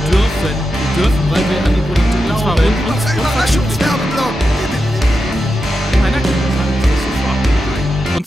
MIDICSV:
0, 0, Header, 1, 5, 480
1, 0, Start_track
1, 0, Tempo, 610376
1, 100, Time_signature, 4, 2, 24, 8
1, 6437, End_track
2, 0, Start_track
2, 0, Title_t, "Tonewheel organ"
2, 0, Program_c, 0, 16
2, 0, Note_on_c, 0, 55, 65
2, 0, Note_on_c, 0, 62, 66
2, 0, Note_on_c, 0, 69, 56
2, 1986, Note_off_c, 0, 69, 0
2, 1992, Note_off_c, 0, 55, 0
2, 2014, Note_on_c, 0, 76, 71
2, 2020, Note_on_c, 0, 69, 57
2, 4624, Note_off_c, 0, 62, 0
2, 4630, Note_off_c, 0, 76, 0
2, 4633, Note_off_c, 0, 69, 0
2, 4660, Note_on_c, 0, 74, 72
2, 4662, Note_on_c, 0, 67, 60
2, 4664, Note_on_c, 0, 60, 65
2, 5372, Note_off_c, 0, 74, 0
2, 5372, Note_on_c, 0, 62, 66
2, 5372, Note_on_c, 0, 76, 76
2, 5373, Note_off_c, 0, 67, 0
2, 5374, Note_off_c, 0, 60, 0
2, 5376, Note_on_c, 0, 69, 62
2, 5849, Note_off_c, 0, 76, 0
2, 5869, Note_on_c, 0, 55, 66
2, 6437, Note_off_c, 0, 55, 0
2, 6437, Note_off_c, 0, 62, 0
2, 6437, Note_off_c, 0, 69, 0
2, 6437, End_track
3, 0, Start_track
3, 0, Title_t, "Distorted electric guitar"
3, 0, Program_c, 1, 30
3, 95, Note_on_c, 1, 43, 97
3, 98, Note_on_c, 1, 50, 94
3, 103, Note_on_c, 1, 55, 105
3, 330, Note_off_c, 1, 43, 0
3, 332, Note_off_c, 1, 50, 0
3, 334, Note_off_c, 1, 55, 0
3, 342, Note_on_c, 1, 43, 67
3, 348, Note_on_c, 1, 50, 71
3, 533, Note_off_c, 1, 43, 0
3, 536, Note_off_c, 1, 50, 0
3, 572, Note_on_c, 1, 48, 87
3, 576, Note_on_c, 1, 55, 92
3, 585, Note_on_c, 1, 60, 92
3, 809, Note_off_c, 1, 48, 0
3, 811, Note_off_c, 1, 55, 0
3, 815, Note_off_c, 1, 60, 0
3, 819, Note_on_c, 1, 43, 59
3, 823, Note_on_c, 1, 50, 73
3, 1012, Note_off_c, 1, 43, 0
3, 1014, Note_off_c, 1, 50, 0
3, 1054, Note_on_c, 1, 43, 88
3, 1062, Note_on_c, 1, 55, 96
3, 1063, Note_on_c, 1, 50, 100
3, 1290, Note_off_c, 1, 43, 0
3, 1294, Note_off_c, 1, 55, 0
3, 1295, Note_off_c, 1, 50, 0
3, 1303, Note_on_c, 1, 43, 64
3, 1305, Note_on_c, 1, 50, 71
3, 1494, Note_off_c, 1, 43, 0
3, 1495, Note_off_c, 1, 50, 0
3, 1534, Note_on_c, 1, 46, 96
3, 1539, Note_on_c, 1, 58, 100
3, 1540, Note_on_c, 1, 53, 104
3, 1771, Note_off_c, 1, 46, 0
3, 1773, Note_off_c, 1, 53, 0
3, 1773, Note_off_c, 1, 58, 0
3, 1778, Note_on_c, 1, 43, 67
3, 1786, Note_on_c, 1, 50, 70
3, 1972, Note_off_c, 1, 43, 0
3, 1976, Note_off_c, 1, 50, 0
3, 2032, Note_on_c, 1, 38, 91
3, 2036, Note_on_c, 1, 45, 109
3, 2036, Note_on_c, 1, 50, 101
3, 2254, Note_off_c, 1, 38, 0
3, 2259, Note_off_c, 1, 45, 0
3, 2262, Note_off_c, 1, 50, 0
3, 2264, Note_on_c, 1, 38, 61
3, 2269, Note_on_c, 1, 45, 72
3, 2455, Note_off_c, 1, 38, 0
3, 2457, Note_off_c, 1, 45, 0
3, 2501, Note_on_c, 1, 48, 89
3, 2507, Note_on_c, 1, 60, 95
3, 2508, Note_on_c, 1, 55, 98
3, 2734, Note_off_c, 1, 48, 0
3, 2737, Note_off_c, 1, 60, 0
3, 2738, Note_off_c, 1, 55, 0
3, 2744, Note_on_c, 1, 38, 61
3, 2747, Note_on_c, 1, 45, 71
3, 2935, Note_off_c, 1, 38, 0
3, 2936, Note_off_c, 1, 45, 0
3, 2978, Note_on_c, 1, 38, 87
3, 2984, Note_on_c, 1, 45, 102
3, 2986, Note_on_c, 1, 50, 98
3, 3453, Note_off_c, 1, 38, 0
3, 3456, Note_off_c, 1, 45, 0
3, 3456, Note_off_c, 1, 50, 0
3, 3457, Note_on_c, 1, 43, 84
3, 3465, Note_on_c, 1, 50, 95
3, 3466, Note_on_c, 1, 55, 99
3, 3692, Note_off_c, 1, 43, 0
3, 3696, Note_off_c, 1, 50, 0
3, 3696, Note_off_c, 1, 55, 0
3, 3708, Note_on_c, 1, 38, 69
3, 3713, Note_on_c, 1, 45, 75
3, 3896, Note_off_c, 1, 38, 0
3, 3899, Note_off_c, 1, 45, 0
3, 3941, Note_on_c, 1, 38, 101
3, 3952, Note_on_c, 1, 45, 102
3, 3956, Note_on_c, 1, 50, 109
3, 4174, Note_off_c, 1, 38, 0
3, 4177, Note_off_c, 1, 45, 0
3, 4181, Note_off_c, 1, 50, 0
3, 4183, Note_on_c, 1, 38, 67
3, 4186, Note_on_c, 1, 45, 77
3, 4374, Note_off_c, 1, 38, 0
3, 4375, Note_off_c, 1, 45, 0
3, 4426, Note_on_c, 1, 43, 84
3, 4430, Note_on_c, 1, 50, 93
3, 4436, Note_on_c, 1, 55, 104
3, 4661, Note_off_c, 1, 43, 0
3, 4661, Note_on_c, 1, 48, 89
3, 4667, Note_off_c, 1, 50, 0
3, 4667, Note_off_c, 1, 55, 0
3, 4667, Note_on_c, 1, 55, 94
3, 4672, Note_on_c, 1, 60, 106
3, 5372, Note_off_c, 1, 48, 0
3, 5375, Note_off_c, 1, 55, 0
3, 5377, Note_off_c, 1, 60, 0
3, 5386, Note_on_c, 1, 38, 93
3, 5388, Note_on_c, 1, 45, 97
3, 5396, Note_on_c, 1, 50, 100
3, 5615, Note_off_c, 1, 38, 0
3, 5615, Note_off_c, 1, 45, 0
3, 5618, Note_on_c, 1, 48, 98
3, 5618, Note_on_c, 1, 55, 104
3, 5620, Note_off_c, 1, 50, 0
3, 5627, Note_on_c, 1, 60, 110
3, 5851, Note_off_c, 1, 48, 0
3, 5851, Note_off_c, 1, 55, 0
3, 5855, Note_off_c, 1, 60, 0
3, 5857, Note_on_c, 1, 43, 100
3, 5860, Note_on_c, 1, 50, 94
3, 5861, Note_on_c, 1, 55, 96
3, 6084, Note_off_c, 1, 43, 0
3, 6091, Note_off_c, 1, 50, 0
3, 6091, Note_off_c, 1, 55, 0
3, 6094, Note_on_c, 1, 43, 61
3, 6099, Note_on_c, 1, 50, 72
3, 6287, Note_off_c, 1, 43, 0
3, 6290, Note_off_c, 1, 50, 0
3, 6328, Note_on_c, 1, 53, 90
3, 6332, Note_on_c, 1, 60, 99
3, 6333, Note_on_c, 1, 65, 96
3, 6437, Note_off_c, 1, 53, 0
3, 6437, Note_off_c, 1, 60, 0
3, 6437, Note_off_c, 1, 65, 0
3, 6437, End_track
4, 0, Start_track
4, 0, Title_t, "Fingered electric bass"
4, 0, Program_c, 2, 33
4, 0, Note_on_c, 2, 31, 76
4, 84, Note_off_c, 2, 31, 0
4, 98, Note_on_c, 2, 31, 95
4, 322, Note_off_c, 2, 31, 0
4, 336, Note_on_c, 2, 31, 79
4, 561, Note_off_c, 2, 31, 0
4, 579, Note_on_c, 2, 36, 89
4, 803, Note_off_c, 2, 36, 0
4, 823, Note_on_c, 2, 31, 82
4, 1042, Note_off_c, 2, 31, 0
4, 1047, Note_on_c, 2, 31, 83
4, 1277, Note_off_c, 2, 31, 0
4, 1298, Note_on_c, 2, 31, 79
4, 1523, Note_off_c, 2, 31, 0
4, 1543, Note_on_c, 2, 34, 94
4, 1765, Note_off_c, 2, 34, 0
4, 1778, Note_on_c, 2, 31, 75
4, 2003, Note_off_c, 2, 31, 0
4, 2023, Note_on_c, 2, 26, 95
4, 2246, Note_off_c, 2, 26, 0
4, 2257, Note_on_c, 2, 26, 82
4, 2482, Note_off_c, 2, 26, 0
4, 2499, Note_on_c, 2, 36, 92
4, 2724, Note_off_c, 2, 36, 0
4, 2744, Note_on_c, 2, 26, 83
4, 2966, Note_off_c, 2, 26, 0
4, 2974, Note_on_c, 2, 26, 89
4, 3426, Note_off_c, 2, 26, 0
4, 3469, Note_on_c, 2, 31, 99
4, 3688, Note_off_c, 2, 31, 0
4, 3698, Note_on_c, 2, 26, 79
4, 3922, Note_off_c, 2, 26, 0
4, 3950, Note_on_c, 2, 26, 97
4, 4169, Note_off_c, 2, 26, 0
4, 4188, Note_on_c, 2, 26, 79
4, 4408, Note_off_c, 2, 26, 0
4, 4427, Note_on_c, 2, 31, 94
4, 4647, Note_off_c, 2, 31, 0
4, 4668, Note_on_c, 2, 36, 103
4, 5351, Note_off_c, 2, 36, 0
4, 5379, Note_on_c, 2, 26, 100
4, 5602, Note_off_c, 2, 26, 0
4, 5630, Note_on_c, 2, 36, 98
4, 5847, Note_off_c, 2, 36, 0
4, 5856, Note_on_c, 2, 31, 97
4, 6080, Note_off_c, 2, 31, 0
4, 6099, Note_on_c, 2, 31, 86
4, 6321, Note_off_c, 2, 31, 0
4, 6348, Note_on_c, 2, 41, 95
4, 6437, Note_off_c, 2, 41, 0
4, 6437, End_track
5, 0, Start_track
5, 0, Title_t, "Drums"
5, 99, Note_on_c, 9, 36, 113
5, 101, Note_on_c, 9, 49, 84
5, 178, Note_off_c, 9, 36, 0
5, 180, Note_off_c, 9, 49, 0
5, 352, Note_on_c, 9, 49, 64
5, 431, Note_off_c, 9, 49, 0
5, 583, Note_on_c, 9, 49, 83
5, 661, Note_off_c, 9, 49, 0
5, 722, Note_on_c, 9, 38, 34
5, 801, Note_off_c, 9, 38, 0
5, 819, Note_on_c, 9, 36, 85
5, 821, Note_on_c, 9, 49, 64
5, 898, Note_off_c, 9, 36, 0
5, 899, Note_off_c, 9, 49, 0
5, 1062, Note_on_c, 9, 49, 74
5, 1069, Note_on_c, 9, 38, 113
5, 1140, Note_off_c, 9, 49, 0
5, 1148, Note_off_c, 9, 38, 0
5, 1302, Note_on_c, 9, 36, 84
5, 1311, Note_on_c, 9, 49, 58
5, 1381, Note_off_c, 9, 36, 0
5, 1390, Note_off_c, 9, 49, 0
5, 1541, Note_on_c, 9, 36, 95
5, 1541, Note_on_c, 9, 49, 83
5, 1619, Note_off_c, 9, 49, 0
5, 1620, Note_off_c, 9, 36, 0
5, 1782, Note_on_c, 9, 49, 54
5, 1861, Note_off_c, 9, 49, 0
5, 2023, Note_on_c, 9, 36, 113
5, 2026, Note_on_c, 9, 49, 78
5, 2102, Note_off_c, 9, 36, 0
5, 2105, Note_off_c, 9, 49, 0
5, 2267, Note_on_c, 9, 49, 55
5, 2346, Note_off_c, 9, 49, 0
5, 2504, Note_on_c, 9, 49, 83
5, 2582, Note_off_c, 9, 49, 0
5, 2633, Note_on_c, 9, 38, 33
5, 2712, Note_off_c, 9, 38, 0
5, 2746, Note_on_c, 9, 36, 77
5, 2747, Note_on_c, 9, 49, 63
5, 2824, Note_off_c, 9, 36, 0
5, 2825, Note_off_c, 9, 49, 0
5, 2987, Note_on_c, 9, 49, 78
5, 2995, Note_on_c, 9, 38, 113
5, 3066, Note_off_c, 9, 49, 0
5, 3073, Note_off_c, 9, 38, 0
5, 3230, Note_on_c, 9, 49, 62
5, 3309, Note_off_c, 9, 49, 0
5, 3467, Note_on_c, 9, 36, 90
5, 3472, Note_on_c, 9, 49, 87
5, 3545, Note_off_c, 9, 36, 0
5, 3550, Note_off_c, 9, 49, 0
5, 3707, Note_on_c, 9, 49, 64
5, 3786, Note_off_c, 9, 49, 0
5, 3944, Note_on_c, 9, 49, 89
5, 3946, Note_on_c, 9, 36, 108
5, 4023, Note_off_c, 9, 49, 0
5, 4025, Note_off_c, 9, 36, 0
5, 4186, Note_on_c, 9, 49, 66
5, 4264, Note_off_c, 9, 49, 0
5, 4427, Note_on_c, 9, 49, 93
5, 4506, Note_off_c, 9, 49, 0
5, 4667, Note_on_c, 9, 36, 106
5, 4672, Note_on_c, 9, 49, 63
5, 4745, Note_off_c, 9, 36, 0
5, 4750, Note_off_c, 9, 49, 0
5, 4906, Note_on_c, 9, 49, 81
5, 4914, Note_on_c, 9, 38, 113
5, 4985, Note_off_c, 9, 49, 0
5, 4992, Note_off_c, 9, 38, 0
5, 5135, Note_on_c, 9, 49, 61
5, 5213, Note_off_c, 9, 49, 0
5, 5379, Note_on_c, 9, 36, 94
5, 5379, Note_on_c, 9, 49, 84
5, 5457, Note_off_c, 9, 36, 0
5, 5458, Note_off_c, 9, 49, 0
5, 5611, Note_on_c, 9, 49, 56
5, 5690, Note_off_c, 9, 49, 0
5, 5851, Note_on_c, 9, 49, 82
5, 5856, Note_on_c, 9, 36, 106
5, 5930, Note_off_c, 9, 49, 0
5, 5934, Note_off_c, 9, 36, 0
5, 6097, Note_on_c, 9, 49, 59
5, 6176, Note_off_c, 9, 49, 0
5, 6338, Note_on_c, 9, 49, 82
5, 6417, Note_off_c, 9, 49, 0
5, 6437, End_track
0, 0, End_of_file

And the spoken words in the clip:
äh, dürfen, wir dürfen, weil wir an die Produkte zwar glauben. un- Über Überraschungswerbeblock. Meiner Kenntnis nach ist das sofort. Ja. Geil. Und